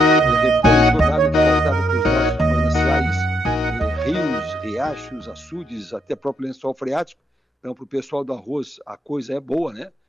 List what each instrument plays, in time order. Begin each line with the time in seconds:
Already playing: upright bass D#2, transistor combo organ D#4 F#4 A#4, accordion D#5
0.29 upright bass A#1
0.64 upright bass A#1, transistor combo organ D#4 F#4 C#5, accordion G#5
0.83 accordion F#5
0.99 upright bass D#2, accordion D#5
1.18 accordion C#5
1.34 transistor combo organ D#4 F#4 A#4, accordion D#5
1.69 upright bass F#2, accordion A#4
1.88 accordion A#4
2.05 upright bass A#1, transistor combo organ D#4 F#4 C#5
2.24 accordion C#5
2.40 upright bass D#2, accordion D#5
2.74 transistor combo organ D#4 F#4 A#4, accordion F#5
3.10 upright bass F#2
3.45 upright bass A#1, transistor combo organ D#4 F#4 A#4, accordion G#5
3.63 accordion F#5
3.80 upright bass D#2, accordion D#5
3.98 accordion C#5
4.11 transistor combo organ D#4, accordion F#5
4.15 transistor combo organ F#4 A#4, accordion D#5
4.33 accordion D#5
4.50 upright bass F#2
4.83 upright bass A#1, transistor combo organ D#4 F#4 G#4
5.20 upright bass D#2
5.54 transistor combo organ D#4 F#4 G#4
5.90 upright bass F#2
6.24 upright bass A#1, transistor combo organ D#4 F#4 A#4